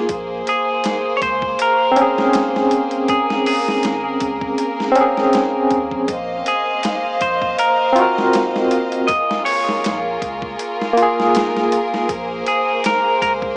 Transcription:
Already playing: A#3 G#4
0.09 A#1 C5, kick, closed hi-hat
0.47 G#4, closed hi-hat
0.84 snare, closed hi-hat
1.17 C#5
1.22 C#2 C5, kick, closed hi-hat
1.42 kick
1.59 A#4, closed hi-hat
1.92 C4
1.96 C#4, closed hi-hat
2.01 G#4
2.18 snare
2.33 snare, closed hi-hat
2.56 snare
2.71 closed hi-hat
2.91 closed hi-hat
3.08 G#4 A#4, kick, closed hi-hat
3.30 snare
3.46 G#4, open hi-hat
3.68 snare
3.83 G#1, snare, closed hi-hat
4.20 C#2, kick, closed hi-hat
4.41 kick
4.58 closed hi-hat
4.80 snare
4.92 C4, closed hi-hat
4.96 C#4
5.01 G#4
5.17 snare
5.33 snare, closed hi-hat
5.70 D#2, kick, closed hi-hat
5.91 A#1, kick
6.08 A#1 C5 D#5 F5, kick, closed hi-hat
6.46 G#4, closed hi-hat
6.83 snare, closed hi-hat
7.21 A#1 C5, kick, closed hi-hat
7.42 kick
7.59 A#4, closed hi-hat
7.93 C4 F4, closed hi-hat
7.99 F#4 A#4
8.18 snare
8.33 snare, closed hi-hat
8.56 snare
8.71 closed hi-hat
8.92 closed hi-hat
9.07 F4 G#4 A#4 D#5, kick, closed hi-hat
9.31 snare
9.45 C#5, open hi-hat
9.69 snare
9.84 A#1, snare, closed hi-hat
10.22 C#2, kick, closed hi-hat
10.42 kick
10.59 closed hi-hat
10.82 snare
10.93 A#3
10.97 F4, closed hi-hat
11.02 G#4
11.20 snare
11.35 snare, closed hi-hat
11.57 snare
11.72 closed hi-hat
11.94 snare
12.08 A#1 A#3 C5, kick, closed hi-hat
12.47 G#4, closed hi-hat
12.84 A#4, snare, closed hi-hat
13.22 C#2 A#4, kick, closed hi-hat
13.42 kick

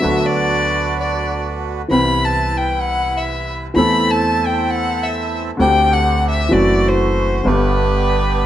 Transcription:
Already playing: E5
0.00 D2 D3 F#3 B3 D4 F#4 A4 B4
0.26 D5
0.99 D5
1.88 C2 C3 E3 B3 C4 E4 B4 B5
1.93 G4
2.25 A5
2.57 G5
2.81 F#5
3.17 E5
3.74 E2 E3 A3 C4 E4 A4 B5
3.78 A4
4.11 A5
4.46 G5
4.70 F#5
5.03 E5
5.57 D2 D3 A3 C4 D4 G4 G5
5.61 G4
5.93 F#5
6.30 E5
6.49 F#1 F#2 E3 F#3 A3 C4 E4 F#4 D5
6.53 F#4
6.88 C5
7.43 G1 G2 D3 G3 B3 D4 G4 B4

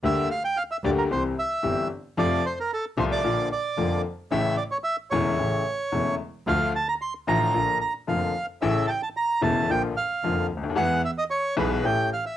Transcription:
0.03 D2 D3 G3 A#3 G4 E5
0.31 F5
0.45 G5
0.57 F5
0.71 E5
0.83 D2 D3 G3 A#3 G4 D5
0.98 A#4
1.10 C2 C3 E3 G3 C4 G4 C5
1.39 E5
1.63 G1 G2 E3 G3 C4 G4
2.17 F2 C3 F3 A3 F4 D5
2.46 C5
2.60 A#4
2.74 A4
2.97 C2 C3 F3 A3 F4 C5
3.12 D5
3.24 A#1 A#2 D3 F3 A#3 F4
3.52 D5
3.77 F1 F2 D3 F3 A#3 F4
4.31 A1 A2 C#3 E3 A3 E4 E5
4.57 D5
4.71 C#5
4.84 E5
5.11 E1 E2 C#3 E3 A3 E4 C#5
5.39 A1 A2 C#3 E3 A3 E4
5.92 E1 E2 C#3 E3 A3 E4
6.47 D2 D3 F3 A3 F4 F5
6.76 A5
6.89 A#5
7.02 C6
7.27 A1 A2 D3 F3 A3 F4 A#5
7.54 A#1 A#2 D3 F3 A#3 F4
7.81 A#5
8.07 F1 F2 D3 F3 A#3 F4 F5
8.62 A1 A2 C#3 E3 A3 E4 E5
8.87 G5 A5
9.03 A5
9.17 A#5
9.41 E1 E2 C#3 E3 A3 E4 A5
9.69 A#1 A#2 D3 F3 A#3 F4 G5
9.97 F5
10.23 F1 F2 D3 F3 A#3 F4
10.51 D2
10.57 C#2
10.63 D2
10.70 D#2
10.76 E2 E3 G#3 B3 G#4 F#5
11.05 E5
11.18 D#5
11.30 C#5
11.57 B1 B2 E3 G#3 B3 G#4 B4
11.84 A1 A2 E3 A3 C#4 G4 G5
12.13 F5
12.26 E5

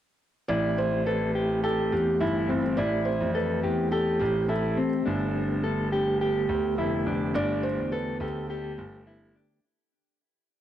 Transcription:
0.48 A1 E3 A3 C4 E4 G4 D5
0.78 C5
1.06 A4 B4
1.35 G4
1.64 G4 A4
1.92 E2 G4
2.20 G1 E4
2.49 G1 C4
2.77 A1 E4 D5
3.05 C5
3.21 F2
3.35 A4 B4
3.63 E2 G4
3.92 G4 A4
4.19 A1 G4
4.49 E4 A4
4.77 C4
5.06 G1 D3 B3 D4
5.64 A4
5.92 G4
6.21 G4
6.49 D2
6.78 F1 E4
7.06 F1 D4
7.34 G1 D4 D5
7.63 C5
7.78 E2
7.92 A4 B4
8.20 D2 G4 A4
8.50 G4
8.78 G1
9.07 E4
9.35 D4

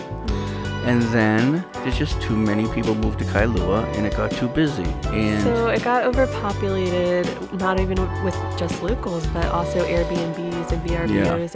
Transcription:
Already playing: D3 A3 C4 E4 F#4 A4 C5
0.11 A1
0.26 G1 G3 B3 D4 F#4 A4 B4 B5, kick, crash
0.47 closed hi-hat
0.64 G1 B4, closed hi-hat
1.01 B2 G3 B3, closed hi-hat
1.19 muted fingered electric bass stroke, closed hi-hat
1.38 B2 G3 B3, snare, closed hi-hat
1.57 closed hi-hat
1.74 B2 G3 B3, muted fingered electric bass stroke, closed hi-hat
1.92 F#1, kick, snare, closed hi-hat
2.10 F#1 F#3 C#4 E4 F#4 A4 C#5 C#6, kick, closed hi-hat
2.29 C#2, closed hi-hat
2.46 C#4 E4 F#4 A4, closed hi-hat
2.65 A1, closed hi-hat
2.83 muted fingered electric bass stroke, snare, closed hi-hat
3.03 F#1 C#4 C#5, kick
3.12 D4 D5
3.20 F#2 E4 E5, open hi-hat
3.31 F#4 F#5
3.39 G4 G5, kick, closed hi-hat
3.48 A4 A5
3.57 D2 D3 A3 B3 E4 F#4 A4 B4 B5, kick, closed hi-hat
3.61 D5
3.76 closed hi-hat
3.94 D3 F#3 B3, closed hi-hat
4.12 muted fingered electric bass stroke, kick, closed hi-hat
4.30 D3 F#3 B3, snare, closed hi-hat
4.67 D3 F#3 B3, muted fingered electric bass stroke, closed hi-hat
4.85 C#2, kick, snare, closed hi-hat
5.03 D2 A3 C4 E4 F#4 A4 C5 E5 C6, kick, closed hi-hat
5.22 closed hi-hat
5.39 C2 C4 E4 F#4 A4, closed hi-hat
5.58 closed hi-hat
5.76 snare, closed hi-hat
5.95 closed hi-hat
6.13 G1 G3 B3 D4 F#4 A4 B4 D5 D6, kick, open hi-hat
6.32 B4, closed hi-hat
6.50 G1, closed hi-hat
6.69 closed hi-hat
6.86 B2 G3 B3, closed hi-hat
7.06 muted fingered electric bass stroke, closed hi-hat
7.24 B2 G3 B3, snare, closed hi-hat
7.42 closed hi-hat
7.59 G3 B3 D4, muted fingered electric bass stroke, closed hi-hat
7.78 G1, kick, snare, closed hi-hat
7.94 F#1 F#3 C#4 E4 F#4 A4 A5, kick, closed hi-hat
8.15 closed hi-hat
8.30 F#1 C#4 E4 F#4 A4, closed hi-hat
8.51 closed hi-hat
8.69 muted fingered electric bass stroke, snare, closed hi-hat
8.79 B3 B4
8.87 C#2 C#4 C#5, kick
8.96 D4 D5
9.05 E4 E5, open hi-hat
9.15 F#4 F#5
9.24 D#2 G4 G5, kick, closed hi-hat
9.33 A4 A5
9.40 D2 D3 A3 B3 E4 F#4 A4 B4 D5 B5, kick, closed hi-hat
9.62 closed hi-hat
9.79 D3 F#3 B3, closed hi-hat
9.97 muted fingered electric bass stroke, kick, closed hi-hat
10.15 D3 F#3 B3, snare, closed hi-hat
10.34 closed hi-hat
10.51 D3 F#3 B3, muted fingered electric bass stroke, closed hi-hat
10.70 C#2, kick, snare, closed hi-hat
10.87 D2 C4 E4 F#4 A4 B4 A5, kick, closed hi-hat
11.07 closed hi-hat
11.24 C2 C4 E4 F#4 A4, closed hi-hat

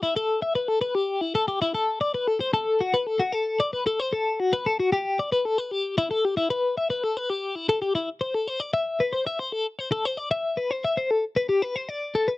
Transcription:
0.03 E4
0.16 A4
0.42 E5
0.55 B4
0.68 A4
0.81 B4
0.95 G4
1.21 E4
1.35 A4
1.48 G4
1.62 E4
1.75 A4
2.01 D5
2.14 B4
2.28 A4
2.40 C5
2.53 A4
2.81 F#4
2.94 B4
3.07 A4
3.19 F#4
3.32 A4
3.60 D5
3.73 B4
3.87 A4
4.00 C5
4.13 A4
4.40 F#4
4.53 B4
4.66 A4
4.80 F#4
4.92 G4
5.19 D5
5.32 B4
5.45 A4
5.58 B4
5.71 G4
5.98 E4
6.11 A4
6.25 G4
6.37 E4
6.50 B4
6.78 E5
6.90 B4
7.04 A4
7.17 B4
7.30 G4
7.55 E4
7.69 A4
7.82 G4
7.95 E4
8.21 C5
8.34 A4
8.48 C5
8.60 D5
8.74 E5
9.00 B4
9.13 C5
9.27 E5
9.39 C5
9.52 A4
9.79 C5
9.92 A4
10.05 C5
10.17 D5
10.31 E5
10.57 B4
10.71 C5
10.85 E5
10.97 C5
11.11 A4
11.36 B4
11.49 G4
11.62 B4
11.76 C5
11.89 D5
12.15 A4
12.28 B4

